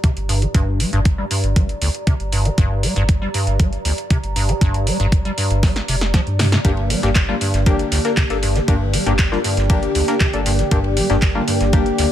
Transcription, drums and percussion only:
0.04 kick, closed hi-hat
0.17 closed hi-hat
0.29 open hi-hat
0.42 closed hi-hat
0.55 kick, closed hi-hat
0.80 open hi-hat
0.93 closed hi-hat
1.05 kick, closed hi-hat
1.31 open hi-hat
1.44 closed hi-hat
1.56 kick, closed hi-hat
1.69 closed hi-hat
1.82 open hi-hat
1.95 closed hi-hat
2.07 kick, closed hi-hat
2.20 closed hi-hat
2.32 open hi-hat
2.45 closed hi-hat
2.58 kick, closed hi-hat
2.83 open hi-hat
2.96 closed hi-hat
3.09 kick, closed hi-hat
3.34 open hi-hat
3.47 closed hi-hat
3.60 kick, closed hi-hat
3.73 closed hi-hat
3.85 open hi-hat
3.98 closed hi-hat
4.10 kick, closed hi-hat
4.24 closed hi-hat
4.36 open hi-hat
4.49 closed hi-hat
4.61 kick, closed hi-hat
4.74 closed hi-hat
4.87 open hi-hat
5.00 closed hi-hat
5.12 kick, closed hi-hat
5.25 closed hi-hat
5.38 open hi-hat
5.51 closed hi-hat
5.63 kick, snare, open hi-hat
5.76 snare, closed hi-hat
5.88 open hi-hat
6.01 snare, closed hi-hat
6.14 kick, snare, closed hi-hat
6.27 closed hi-hat
6.39 snare, open hi-hat
6.52 snare, closed hi-hat
6.65 kick, closed hi-hat, ride
6.77 ride
6.90 open hi-hat, ride
7.03 snare, closed hi-hat
7.16 kick, snare, clap, closed hi-hat, ride
7.41 open hi-hat, ride
7.54 snare, closed hi-hat
7.66 kick, closed hi-hat, ride
7.79 closed hi-hat
7.92 snare, open hi-hat, ride
8.05 snare, closed hi-hat
8.17 kick, snare, clap, closed hi-hat, ride
8.30 snare, closed hi-hat
8.43 open hi-hat, ride
8.55 snare, closed hi-hat
8.68 kick, closed hi-hat, ride
8.93 open hi-hat, ride
9.06 closed hi-hat
9.19 kick, snare, clap, closed hi-hat, ride
9.32 snare
9.44 open hi-hat, ride
9.57 snare, closed hi-hat
9.70 kick, closed hi-hat, ride
9.83 closed hi-hat
9.95 open hi-hat, ride
10.08 snare, closed hi-hat
10.20 kick, snare, clap, closed hi-hat, ride
10.33 closed hi-hat
10.46 snare, open hi-hat, ride
10.59 snare, closed hi-hat
10.71 kick, closed hi-hat, ride
10.84 ride
10.97 open hi-hat, ride
11.10 snare, closed hi-hat
11.22 kick, snare, clap, closed hi-hat, ride
11.48 open hi-hat, ride
11.61 snare, closed hi-hat
11.73 kick, closed hi-hat, ride
11.86 closed hi-hat
11.98 snare, open hi-hat, ride

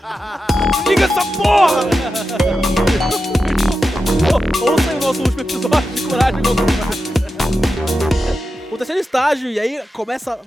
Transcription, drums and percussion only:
0.49 kick, closed hi-hat, shaker
0.73 open hi-hat, high woodblock, shaker
0.86 closed hi-hat, high woodblock, shaker
0.96 kick, snare, closed hi-hat, shaker
1.10 closed hi-hat
1.20 open hi-hat, shaker
1.34 closed hi-hat, shaker
1.44 kick, closed hi-hat, shaker
1.58 closed hi-hat
1.68 open hi-hat, shaker
1.81 closed hi-hat, shaker
1.92 kick, snare, closed hi-hat, shaker
2.15 open hi-hat, shaker
2.28 closed hi-hat, shaker
2.39 kick, closed hi-hat, shaker
2.63 open hi-hat, high woodblock, shaker
2.77 closed hi-hat, high woodblock, shaker
2.87 kick, snare, closed hi-hat, shaker
3.00 closed hi-hat
3.11 open hi-hat, shaker
3.24 closed hi-hat, shaker
3.34 kick, closed hi-hat, shaker
3.48 closed hi-hat
3.58 open hi-hat, shaker
3.72 closed hi-hat, shaker
3.82 kick, snare, closed hi-hat, shaker
4.06 open hi-hat, shaker
4.19 closed hi-hat, shaker
4.30 kick, closed hi-hat, shaker
4.54 open hi-hat, high woodblock, shaker
4.67 closed hi-hat, high woodblock, shaker
4.78 kick, snare, closed hi-hat, shaker
4.91 closed hi-hat
5.01 open hi-hat, shaker
5.14 closed hi-hat, shaker
5.25 kick, closed hi-hat, shaker
5.39 closed hi-hat
5.49 open hi-hat, shaker
5.62 closed hi-hat, shaker
5.73 kick, snare, closed hi-hat, shaker
5.97 open hi-hat, shaker
6.10 closed hi-hat, shaker
6.20 kick, closed hi-hat, shaker
6.44 open hi-hat, high woodblock, shaker
6.57 closed hi-hat, high woodblock, shaker
6.68 kick, snare, closed hi-hat, shaker
6.81 closed hi-hat, shaker
6.92 open hi-hat, shaker
7.05 closed hi-hat, shaker
7.15 kick, closed hi-hat, shaker
7.29 closed hi-hat
7.40 open hi-hat, shaker
7.53 closed hi-hat, shaker
7.63 kick, snare, closed hi-hat, shaker
7.87 open hi-hat, shaker
8.00 closed hi-hat, shaker
8.11 kick, crash

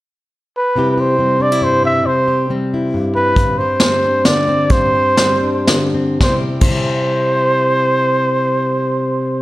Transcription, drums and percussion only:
3.36 kick, closed hi-hat
3.80 snare, closed hi-hat
4.25 snare, closed hi-hat
4.70 kick, closed hi-hat
5.17 snare, closed hi-hat
5.67 snare, closed hi-hat
6.21 kick, snare
6.61 kick, crash

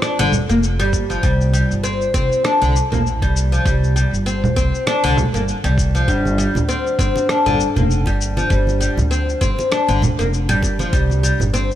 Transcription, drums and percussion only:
0.02 cross-stick, cabasa
0.20 cabasa
0.32 low conga, cabasa
0.50 cabasa
0.63 cabasa
0.80 cabasa
0.93 kick, cabasa
1.11 cabasa
1.23 kick, cabasa
1.41 cabasa
1.54 cabasa
1.71 cabasa
1.85 cabasa
2.01 cabasa
2.14 kick, cabasa
2.32 cabasa
2.45 cross-stick, cabasa
2.63 cabasa
2.76 cabasa
2.93 low conga, cabasa
3.07 cabasa
3.22 kick, cabasa
3.37 cabasa
3.54 cabasa
3.66 kick, cabasa
3.84 cabasa
3.97 cabasa
4.14 cabasa
4.27 cabasa
4.44 low conga, cabasa
4.57 kick, cabasa
4.75 cabasa
4.87 cross-stick, cabasa
5.05 cabasa
5.17 low conga, cabasa
5.35 cabasa
5.48 cabasa
5.65 cabasa
5.78 kick, cabasa
5.96 cabasa
6.08 kick, cabasa
6.25 high conga, cabasa
6.40 cabasa
6.55 high conga, low conga, cabasa
6.70 cabasa
6.87 cabasa
6.99 kick, cabasa
7.16 muted conga, cabasa
7.29 cross-stick, cabasa
7.46 low conga, cabasa
7.60 high conga, cabasa
7.76 muted conga, low conga, cabasa
7.91 cabasa
8.06 kick, muted conga, cabasa
8.21 cabasa
8.37 high conga, cabasa
8.50 kick, cabasa
8.67 high conga, cabasa
8.82 cabasa
8.98 high conga, low conga, cabasa
9.12 cabasa
9.29 cabasa
9.41 kick, cabasa
9.59 muted conga, cabasa
9.72 cross-stick, cabasa
9.90 cabasa
10.02 muted conga, low conga, cabasa
10.20 cabasa
10.34 cabasa
10.49 muted conga, low conga, cabasa
10.63 kick, muted conga, cabasa
10.79 high conga, cabasa
10.93 kick, cabasa
11.10 high conga, cabasa
11.24 cabasa
11.40 high conga, low conga, cabasa
11.55 cabasa
11.71 cabasa

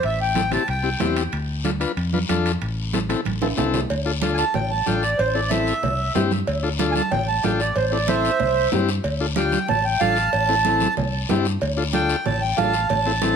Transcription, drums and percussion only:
0.03 high timbale, long guiro
0.35 high conga, high timbale, short guiro
0.52 low conga, high timbale, short guiro
0.68 high timbale, long guiro
1.00 high conga, low conga, high timbale, low timbale, short guiro
1.16 high timbale, short guiro
1.32 high timbale, long guiro
1.64 high conga, high timbale, short guiro
1.81 high timbale, short guiro
1.97 high timbale, long guiro
2.13 high conga
2.29 high conga, high timbale, short guiro
2.46 high timbale, short guiro
2.62 high timbale, long guiro
2.93 high conga, high timbale, short guiro
3.10 low conga, high timbale, short guiro
3.25 high conga, high timbale, long guiro
3.42 high conga, high timbale
3.57 low conga, high timbale, short guiro
3.74 low conga, low timbale, short guiro
3.90 cowbell, high conga, long guiro
4.22 cowbell, high conga, short guiro
4.38 short guiro
4.54 cowbell, low conga, long guiro
4.71 high conga
4.87 cowbell, high conga, short guiro
5.03 short guiro
5.19 cowbell, high conga, long guiro
5.51 cowbell, high conga, short guiro
5.67 short guiro
5.83 cowbell, low conga, long guiro
5.99 high conga
6.15 cowbell, high conga, low conga, low timbale, short guiro
6.31 high conga, short guiro
6.47 cowbell, high conga, long guiro
6.79 cowbell, high conga, short guiro
6.95 high conga, short guiro
7.11 cowbell, low conga, long guiro
7.28 high conga
7.44 cowbell, high conga, low timbale, short guiro
7.60 short guiro
7.76 cowbell, high conga, long guiro
8.08 cowbell, high conga, short guiro
8.25 short guiro
8.39 cowbell, low conga, long guiro
8.56 high conga
8.72 cowbell, high conga, low conga, low timbale, short guiro
8.89 short guiro
9.04 cowbell, high conga, long guiro
9.36 cowbell, high conga, short guiro
9.52 high conga, short guiro
9.68 cowbell, low conga, long guiro
9.85 high conga
10.00 cowbell, high conga, short guiro
10.17 short guiro
10.33 cowbell, high conga, long guiro
10.65 cowbell, high conga, short guiro
10.80 high conga, short guiro
10.97 cowbell, low conga, long guiro
11.13 high conga
11.29 cowbell, high conga, low conga, low timbale, short guiro
11.45 short guiro
11.61 cowbell, high conga, long guiro
11.93 cowbell, high conga, short guiro
12.09 short guiro
12.26 cowbell, low conga, long guiro
12.42 high conga
12.58 cowbell, high conga, low timbale, short guiro
12.74 short guiro
12.89 cowbell, high conga, low conga, long guiro
13.22 cowbell, high conga, short guiro

